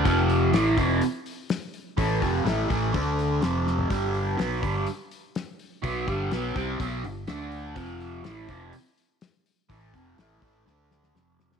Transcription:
<<
  \new Staff \with { instrumentName = "Overdriven electric guitar" } { \clef bass \time 4/4 \key f \lydian \tempo 4 = 124 <f, c f>4 <a, e a>8 <f, c f>8 r2 | <a, e a>8 <f, c f>8 <a, e a>8 <a, e a>8 <d a d'>4 <f, c f>4 | <g, d g>4 <b, fis b>8 <g, d g>8 r2 | <b, fis b>8 <g, d g>8 <b, fis b>8 <c g c'>8 <b, fis b>8 <g, d>8 <d a d'>4 |
<f, c f>4 <a, e a>8 <f, c f>8 r2 | <a, e a>8 <f, c f>8 <a, e a>8 <a, e a>8 <d a d'>4 <f, c f>4 | }
  \new Staff \with { instrumentName = "Fretless electric bass" } { \clef bass \time 4/4 \key f \lydian f,,4 a,,8 f,,8 r2 | a,,8 f,,8 a,,8 a,,8 d,4 f,,4 | g,,4 b,,8 g,,8 r2 | b,,8 g,,8 b,,8 c,8 b,,8 g,,8 d,4 |
f,,4 a,,8 f,,8 r2 | a,,8 r8 a,,8 a,,8 d,4 f,,4 | }
  \new DrumStaff \with { instrumentName = "Drums" } \drummode { \time 4/4 <hho bd>8 hho8 <hho sn>8 <hho bd>8 hho8 hho8 <hho sn>8 hho8 | <hho bd>8 <hho bd>8 <hho sn>8 <hho bd>8 <hho bd>8 hho8 <hho sn>8 sn16 tomfh16 | <hho bd>8 hho8 <hho sn>8 <hho bd>8 hho8 hho8 <hho sn>8 hho8 | <hho bd>8 <hho bd>8 <hho sn>8 <hho bd>8 <hho bd>8 hho8 <hho sn>8 hho8 |
<hho bd>8 hho8 <hho sn>8 <hho bd>8 hho8 hho8 <hho sn>8 hho8 | <hho bd>8 <hho bd>8 <hho sn>8 <hho bd>8 sn8 sn16 sn16 sn8 sn16 sn16 | }
>>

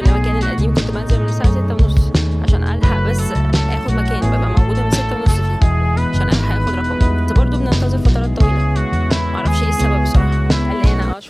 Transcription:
<<
  \new Staff \with { instrumentName = "Trumpet" } { \time 4/4 \key cis \minor \tempo 4 = 86 gis'8 fis'8 dis'4. r4. | b'8 a'8 a'8 fis'8 gis'8 a'4 a'8 | gis'8 b'8 b'2~ b'8 r8 | gis'8 fis'8 e'8 gis'4 fis'8 e'8 fis'8 | }
  \new Staff \with { instrumentName = "Synth keys" } { \time 4/4 \key cis \minor <a dis' gis' cis''>4 r4 <a dis' gis' cis''>4~ <a dis' gis' cis''>16 r8. | <a e' fis' cis''>4~ <a e' fis' cis''>16 r8. <a e' fis' cis''>4~ <a e' fis' cis''>16 r8. | <gis e' fis' dis''>4~ <gis e' fis' dis''>16 r8. <g gis e' fis' dis''>4~ <g gis e' fis' dis''>16 r8. | <b e' gis' cis''>4~ <b e' gis' cis''>16 r8. <b e' gis' cis''>4~ <b e' gis' cis''>16 r16 <a dis' gis' cis''>8 | }
  \new Staff \with { instrumentName = "Clean electric guitar" } { \time 4/4 \key cis \minor b,8 a8 dis'8 a8 dis'8 a8 dis'8 gis'8 | fis,8 a8 cis'8 a8 b16 cis'16 a8 cis'8 a'8 | e8 b8 dis'8 b8 dis'8 b8 dis'8 fis'16 gis'16 | cis8 gis8 b8 gis8 b8 gis8 b8 b,8 | }
  \new Staff \with { instrumentName = "Fingered electric bass" } { \clef bass \time 4/4 \key cis \minor b,,8. cis,16 a,,8 a,8 fis,8 cis,8 dis,8 e,,8 | fis,,8. cis,8. b,,8 a,,8 a,,4 fis,,8 | e,,8. fis,,16 gis,,8 e,,8 e,8 b,,8 fis,,8 b,,8 | cis,8. e,8. dis,8 cis,8 cis,4 b,,8 | }
  \new DrumStaff \with { instrumentName = "Drums" } \drummode { \time 4/4 <hh bd>16 hh16 hh16 hh16 <hh sn>16 hh16 <hh bd>16 hh16 <hh bd>8 <hh bd>16 <hh bd>16 <hh sn>16 hh16 <hh bd>16 hh16 | <hh bd>8 hh16 hh16 <hh sn>16 hh16 hh16 hh16 hh8 <hh bd>16 hh16 <hh sn>8 <hh bd sn>16 hh16 | <hh bd>8 hh16 hh16 <hh sn>8 hh16 hh16 <hh bd>8 <hh bd>16 hh16 <hh sn>8 <hh bd sn>16 hh16 | <hh bd>16 hh16 hh16 hh16 <hh sn>8 hh16 hh16 hh8 <hh bd>16 hh16 <hh sn>8 <hh bd sn>16 hh16 | }
>>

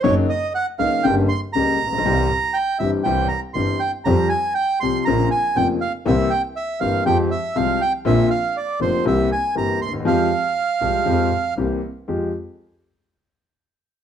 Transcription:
<<
  \new Staff \with { instrumentName = "Bandoneon" } { \time 4/4 \key f \minor \tempo 4 = 120 des''8 ees''8 ges''8 f''8 g''8 c'''8 bes''4~ | bes''4 g''8 e''8 g''8 bes''8 c'''8 g''8 | bes''8 aes''8 g''8 c'''8 bes''8 aes''8 g''8 f''8 | e''8 g''8 e''8 f''8 g''8 e''8 f''8 g''8 |
e''8 f''8 d''8 c''8 e''8 aes''8 bes''8 c'''8 | f''2. r4 | r1 | }
  \new Staff \with { instrumentName = "Grand piano" } { \clef bass \time 4/4 \key f \minor <ges, des ges bes ees'>8 r4 <des, des ges bes ees'>8 <g,, g, des g bes g'>8 r8 <des, des g bes g'>8 r32 a,,32 bes,,32 b,,32 | <c, c e g c' g'>8 r4 <g,, g, e g c' g'>8 <c, c e g c' g'>8 r8 <g,, g, e g c' g'>8 r8 | <f, f g c' g'>8 r4 <c, c f g c' g'>8 <bes,, bes, des bes c' f'>8 r8 <f,, f, des bes c' f'>8 r8 | <c, c e bes c' g'>8 r4 <g,, g, e bes c' g'>8 <f, f aes c' g'>8 r8 <c, c f aes c' g'>8 r8 |
<bes,, bes, d bes c' f'>8 r4 <f,, f, d bes c' f'>8 <c, c e bes c' g'>8 r8 <g,, g, e bes c' g'>8 r32 d,32 ees,32 e,32 | <f, f aes c' g'>8 r4 <c, c f aes c' g'>8 <f, f aes c' g'>8 r8 <c, c e bes c' g'>8 r8 | <f, aes f' g'>8 r2. r8 | }
  \new Staff \with { instrumentName = "Double bass" } { \clef bass \time 4/4 \key f \minor ges,,8 r4 des,8 g,,8 r8 des,8 bes,,8 | c,8 r4 g,,8 c,8 r8 g,,8 r8 | f,8 r4 c,8 bes,,8 r8 f,,8 r8 | c,8 r4 g,,8 f,8 r8 c,8 r8 |
bes,,8 r4 f,,8 c,8 r8 g,,8 ees,8 | f,8 r4 c,8 f,8 r8 c,8 r8 | f,8 r2. r8 | }
>>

